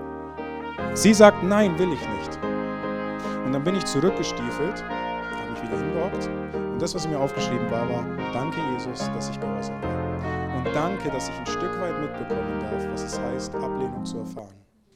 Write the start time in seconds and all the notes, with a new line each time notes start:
Already playing: D#2 D#3 G3 A#3 C#4 D#4 G4
0.37 A#3 C#4 D#4 G4 A#4
0.61 A#4
0.77 F1 F2 G#3 C4 F4 G#4 C5
1.10 F4 A#4
1.19 G#3 C4 F4 G#4 A#4
1.44 G#4
1.59 D#2 D#3 A#3 C#4 D#4 G4 A#4
1.93 C#4 G4 A#4
2.01 A#3 C#4 D#4 G4 C#5
2.26 C4 D#4 G#4
2.42 G#1 G#2 G#3 C4 D#4 G#4 C5
2.83 G#3 C4 D#4 G#4 C5
3.24 G#3 C4 D#4 G#4 C5
3.65 G#3 C4 D#4 G#4 D#5
4.06 A#1 A#2 A#3 D4 F4 G#4 A#4 C5
4.39 D4 F4 A#4
4.48 A#3 D4 F4 G#4 C5
4.72 G#4
4.88 A#3 D4 F4 G#4 A#4 C5
5.21 D4 F4 A#4
5.30 A#3 D4 F4 G#4 A#4
5.55 A#3 D#4 G4
5.72 D#2 D#3 G3 A#3 D#4 G4 A#4
6.12 G3 A#3 D#4 G4 C5
6.53 G3 A#3 D#4 G4 A#4
6.95 G3 A#3 D#4 G4 A#4
7.19 F4 G#4 C5
7.37 F1 F2 G#3 C4 F4 G#4 C5
7.69 F4 A#4
7.76 G#3 C4 F4 G#4 D#5
8.01 G#4
8.17 G#1 G#2 C4 D#4 F#4 G#4 A#4 C5
8.52 D#4 F#4 A#4
8.59 C4 D#4 F#4 G#4 C5
8.85 G#3 C#4 F4
9.00 C#2 C#3 G#3 C#4 F4 G#4 C#5
9.41 G#3 C#4 F4 G#4 A#4
9.83 F1 F2 D#4 F4 F#4 A4 C5
10.23 D#4 F4 F#4 A4 D#5
10.48 F#4
10.64 A#1 A#2 A#3 C#4 F4 A#4 C5 C#5
10.98 A#4
11.06 A#3 C#4 F4 A#4 D#5
11.46 A#1 A#2 A#3 D4 F4 G#4 A#4
11.87 A#3 D4 F4 G#4 C5
12.13 A#3 D#4 G4
12.30 D#2 D#3 G3 A#3 D#4 G4 A#4
12.71 G3 A#3 D#4 G4 A#4
13.12 G3 A#3 D#4 G4 C5
13.54 G3 A#3 D#4 G4 A#4 A#5
13.79 G5
13.95 G#2 F3 C4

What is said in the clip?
sie sagt, nein, will ich nicht. Und dann bin ich zurückgestiefelt, habe mich wieder hingehockt und das, was ich mir aufgeschrieben war, war, danke Jesus, dass ich gehorsam war. Und danke, dass ich ein Stück weit mitbekommen darf, was es heißt, Ablehnung zu erfahren.